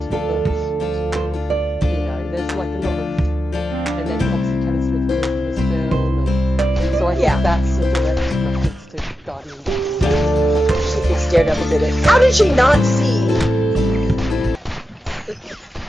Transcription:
0.00 0.10 D4 soft
0.00 0.12 F4 medium
0.00 0.11 A4 medium
0.10 0.42 D2 medium
0.10 0.79 F3 soft
0.10 0.79 D4 medium
0.10 0.80 F4 soft
0.10 0.46 A4 medium
0.10 0.81 A4 medium
0.45 1.78 D2 medium
0.45 1.15 A4 medium
0.45 kick loud
0.80 1.34 F3 medium
0.80 1.35 D4 medium
0.80 1.33 F4 medium
0.80 1.32 A4 medium
1.13 1.24 C5 medium
1.13 clap medium
1.34 1.80 D4 soft
1.34 1.81 F4 soft
1.34 1.82 A4 soft
1.50 2.82 D5 medium
1.81 2.80 D2 medium
1.81 2.36 F3 medium
1.81 2.37 D4 medium
1.81 2.37 F4 medium
1.81 2.36 A4 medium
1.81 kick loud
2.37 2.82 D4 soft
2.37 2.83 F4 medium
2.37 2.83 A4 medium
2.50 clap loud
2.82 3.16 D2 medium
2.82 3.51 F3 medium
2.82 3.52 D4 medium
2.82 3.52 F4 medium
2.82 3.53 A4 medium
3.18 4.17 D2 medium
3.18 kick loud
3.52 4.07 F3 medium
3.52 4.07 D4 medium
3.52 4.06 F4 medium
3.52 4.05 A4 medium
3.71 3.88 C4 medium
3.86 4.06 D4 medium
3.86 clap loud
4.06 4.39 A3 medium
4.06 4.20 D4 soft
4.06 4.20 F4 soft
4.06 4.20 A4 medium
4.19 5.53 C2 medium
4.19 5.09 C3 medium
4.19 5.09 G3 medium
4.19 5.09 C4 medium
4.19 5.09 E4 medium
4.19 5.08 C5 medium
4.19 kick medium
5.09 5.56 C4 soft
5.09 5.57 E4 medium
5.09 5.57 C5 medium
5.23 clap loud
5.56 5.89 C2 medium
5.56 6.25 G3 medium
5.56 6.26 C4 medium
5.56 6.26 E4 medium
5.56 5.90 C5 medium
5.56 6.26 C5 medium
5.91 7.24 C2 medium
5.91 6.58 C5 medium
5.91 kick loud
6.26 6.80 G3 medium
6.26 6.81 C4 medium
6.26 6.81 E4 medium
6.26 6.79 C5 medium
6.59 6.91 D5 medium
6.59 clap medium
6.80 7.28 C4 soft
6.80 7.29 E4 soft
6.80 7.28 C5 soft
6.93 8.26 E5 medium
7.28 8.26 C2 medium
7.28 7.83 G3 medium
7.28 7.83 C4 medium
7.28 7.82 E4 medium
7.28 7.81 C5 medium
7.28 kick loud
7.82 8.29 C4 soft
7.82 8.30 E4 medium
7.82 8.30 C5 medium
7.95 clap loud
8.30 8.62 C2 medium
8.30 8.64 G3 medium
8.30 8.65 C4 medium
8.30 8.65 E4 medium
8.30 8.65 C5 medium
8.64 kick loud
8.64 crash medium
9.68 9.99 G4 medium
10.01 10.99 D2 medium
10.01 12.71 D3 medium
10.01 10.56 D3 medium
10.01 10.56 F3 medium
10.01 14.55 A3 medium
10.01 10.56 D4 medium
10.01 12.71 F4 medium
10.01 10.55 F4 medium
10.01 10.72 A4 loud
10.01 10.54 A4 medium
10.01 kick loud
10.36 tambourine medium
10.55 11.02 D4 soft
10.55 11.03 F4 soft
10.55 11.03 A4 medium
10.69 11.34 C5 medium
10.69 kick loud
10.69 clap loud
11.02 11.35 D2 medium
11.02 11.57 F3 medium
11.02 11.58 D4 medium
11.02 11.57 F4 medium
11.02 11.57 A4 medium
11.02 tambourine medium
11.37 12.69 D2 loud
11.37 12.04 D5 loud
11.37 kick loud
11.58 12.04 D4 soft
11.58 12.04 F4 medium
11.58 12.05 A4 medium
11.71 tambourine medium
12.04 12.38 F3 medium
12.04 12.39 D4 medium
12.04 12.39 F4 medium
12.04 12.40 A4 medium
12.04 12.73 D5 loud
12.04 kick loud
12.04 clap loud
12.39 12.73 F3 medium
12.39 12.74 D4 medium
12.39 12.74 F4 medium
12.39 12.74 A4 medium
12.39 tambourine medium
12.73 13.72 A1 loud
12.73 13.28 A2 medium
12.73 13.28 E3 medium
12.73 13.28 G3 medium
12.73 13.28 C4 loud
12.73 14.55 C4 medium
12.73 13.28 E4 medium
12.73 14.55 G4 medium
12.73 13.27 A4 medium
12.73 13.29 C5 loud
12.73 kick loud
13.08 tambourine medium
13.28 13.75 G3 soft
13.28 13.76 C4 medium
13.28 13.76 E4 medium
13.28 13.76 A4 medium
13.28 14.55 A4 medium
13.41 kick loud
13.41 clap loud
13.75 14.39 A1 loud
13.75 14.31 G3 medium
13.75 14.30 C4 medium
13.75 14.30 E4 medium
13.75 14.29 A4 medium
13.75 tambourine medium
14.10 kick loud
14.30 14.55 G3 soft
14.30 14.55 C4 medium
14.30 14.55 E4 medium
14.30 14.55 A4 medium
14.44 14.55 A1 medium
14.44 tambourine medium

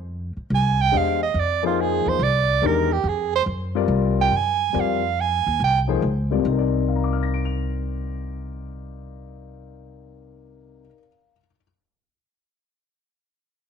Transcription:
0.00 0.32 F2 medium
0.37 muted upright bass stroke soft
0.50 0.90 C2 medium
0.55 0.83 G#5 medium
0.81 0.99 G5 loud
0.92 1.32 E2 medium
0.92 1.18 G#3 medium
0.92 1.18 D4 medium
0.92 1.18 G4 soft
0.92 1.18 C5 medium
0.92 1.18 D#5 medium
0.97 1.22 F5 medium
1.23 1.41 D#5 medium
1.34 2.02 F2 medium
1.40 1.66 D5 medium
1.63 2.17 F3 medium
1.63 2.17 A#3 medium
1.63 2.17 D#4 medium
1.63 1.83 F4 medium
1.63 2.17 G#4 medium
1.63 2.17 C5 medium
1.81 2.10 G#4 medium
2.06 2.19 E2 medium
2.06 2.25 C5 medium
2.19 2.59 C2 medium
2.19 2.68 D5 loud
2.62 3.02 E2 medium
2.62 2.88 D#3 medium
2.62 2.88 G#3 medium
2.62 2.88 D4 medium
2.62 2.88 G4 medium
2.62 2.89 A#4 medium
2.67 2.94 A#4 medium
2.93 3.10 G4 medium
3.04 3.44 F2 medium
3.09 3.35 G#4 medium
3.36 3.43 C5 loud
3.46 3.86 F#2 medium
3.75 4.29 G3 medium
3.75 4.29 C4 medium
3.75 4.29 F4 medium
3.75 4.30 A#4 medium
3.75 4.30 D5 medium
3.88 4.29 C2 medium
4.21 4.38 G5 loud
4.31 4.71 F#2 medium
4.37 4.82 G#5 medium
4.73 5.42 F2 medium
4.73 5.00 G3 medium
4.73 5.00 C4 soft
4.73 5.00 F4 medium
4.73 5.00 A#4 medium
4.73 5.00 D5 medium
4.80 5.23 F5 medium
5.21 5.62 G#5 medium
5.47 5.59 D#2 medium
5.60 6.00 C2 medium
5.64 5.80 G5 medium
5.87 6.01 F3 medium
5.87 6.01 A#3 medium
5.87 6.01 D#4 medium
5.87 6.01 G#4 medium
5.87 6.01 C5 medium
6.02 6.42 C#2 medium
6.31 10.81 C3 medium
6.31 6.44 G3 medium
6.31 6.38 C4 soft
6.31 6.44 F4 medium
6.31 6.44 A#4 soft
6.31 6.44 D5 medium
6.39 10.87 C4 medium
6.45 10.88 C2 medium
6.45 10.93 D#4 medium
6.52 11.00 A#4 medium
6.58 11.06 D5 medium
6.88 11.32 F5 soft
6.96 11.36 A#5 soft
7.04 11.40 D6 soft
7.13 11.45 F6 soft
7.23 11.50 A#6 soft
7.34 11.55 D7 soft
7.45 11.61 F7 soft

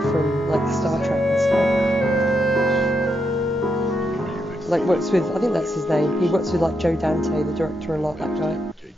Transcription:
0.04 0.51 F#1 medium
0.04 0.76 G#4 medium
0.53 1.47 G#3 soft
0.53 1.47 A#3 soft
0.53 1.48 E4 soft
0.53 1.48 F#4 medium
1.01 2.03 C#5 loud
1.51 1.98 G#3 medium
1.51 1.98 A#3 medium
1.51 1.98 E4 soft
1.51 1.99 F#4 soft
2.01 2.53 C#2 medium
2.01 3.08 C5 loud
2.55 3.58 G#3 soft
2.55 3.59 A#3 soft
2.55 3.59 E4 soft
2.55 3.59 F#4 soft
3.07 3.92 A#4 medium
3.62 4.15 G#3 soft
3.62 4.16 A#3 soft
3.62 4.16 E4 soft
3.62 4.16 F#4 soft
3.90 4.19 F#4 medium
4.19 4.76 G#1 soft
4.19 7.59 G#4 medium
4.78 5.87 G#3 soft
4.78 5.88 C4 soft
4.78 5.88 D#4 soft
4.78 5.88 F4 soft
5.91 6.44 G#3 soft
5.91 6.44 C4 soft
5.91 6.44 D#4 soft
5.91 6.44 F4 soft
6.47 7.03 D#2 soft
7.05 8.16 G#3 soft
7.05 8.16 C4 soft
7.05 8.16 D#4 soft
7.05 8.16 F4 soft
8.20 8.72 G#3 soft
8.20 8.72 C4 soft
8.20 8.72 D#4 soft
8.20 8.72 F4 soft

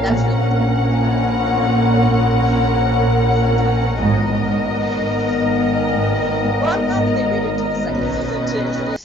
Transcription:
0.00 0.11 A#1 medium
0.00 0.11 F5 soft
0.00 0.11 A#5 soft
0.11 1.04 A#1 soft
0.11 3.98 A#1 medium
0.11 3.97 A#2 medium
0.11 0.40 A#2 medium
0.11 3.97 C#4 soft
0.11 3.97 A#4 medium
0.11 3.98 C#5 soft
0.11 3.97 F#5 medium
0.11 4.02 F#5 soft
0.11 3.98 A#5 soft
0.60 0.89 A#2 soft
1.08 1.37 A#2 soft
1.57 1.86 A#2 soft
2.06 2.35 A#2 medium
2.54 2.84 A#2 soft
3.03 3.33 A#2 soft
3.52 3.82 A#2 soft
4.00 7.95 G#1 medium
4.00 4.94 G#1 soft
4.00 4.29 G#2 medium
4.00 7.91 G#2 medium
4.00 7.91 B3 soft
4.00 7.96 B3 soft
4.00 7.91 A#4 soft
4.00 7.91 D#5 medium
4.00 7.94 D#5 soft
4.00 7.91 A#5 soft
4.50 4.79 G#2 soft
4.98 5.27 G#2 soft
5.46 5.76 G#2 soft
5.95 6.25 G#2 soft
6.45 6.74 G#2 soft
6.94 7.24 G#2 soft
7.44 7.74 G#2 soft
7.94 8.96 B1 medium
7.94 8.92 B1 soft
7.94 8.96 B2 soft
7.94 8.25 B2 soft
7.94 8.96 C#4 soft
7.94 8.96 B4 soft
7.94 8.96 C#5 soft
7.94 8.96 D#5 soft
7.94 8.96 B5 soft
8.45 8.76 B2 soft

